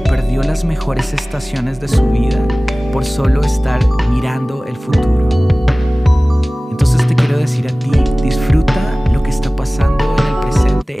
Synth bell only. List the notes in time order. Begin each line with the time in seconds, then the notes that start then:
Already playing: C#5
0.06 E5
2.68 D5
3.44 A5
3.68 C#6
3.91 D6
5.31 F#5
6.06 B5
6.30 D6
8.68 A5
10.19 E6
10.56 B5
10.80 D6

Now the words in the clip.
perdió las mejores estaciones de su vida por solo estar mirando el futuro. Entonces te quiero decir a ti, disfruta lo que está pasando en el presente.